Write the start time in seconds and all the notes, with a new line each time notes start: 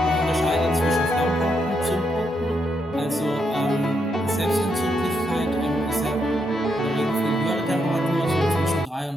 Already playing: D#2 F#4 F#5
0.07 F#4
0.22 D#4 E5
0.37 F#4
0.51 E2 G#4 B4
0.67 G#4
0.80 A4 B4 G#5
0.96 G#4
1.11 E2 B4 F#5
1.27 G#4
1.41 B4 E5
1.57 G#4
1.71 E2 G#4 B4
1.80 C#5
1.87 G#4 B4
2.04 B4
2.20 G#4
2.33 E2 B4
2.50 G#4
2.65 B4
2.80 G#4
2.93 A2 C#4 E5
3.10 D4
3.24 E4
3.39 G#4
3.54 G#2 C#4 F#4
3.69 G#4
3.83 E4
4.13 F#2 A3 F#4 A5
4.28 A4
4.42 G#4
4.71 E2 B3 F#4 G#5
5.02 A3
5.31 D2 A3 B3 F#5
5.47 C#4
5.61 D4
5.89 E4 D5
6.05 F#4
6.20 D4
6.50 A2 E4 C#5
6.65 G#4
6.79 F#4
7.09 E4 E5
7.67 C#3 E3 C#4 E5
7.83 D4
7.97 E4 C#5
8.26 F#2 F#4 A4
8.41 G#4
8.56 E4 C#5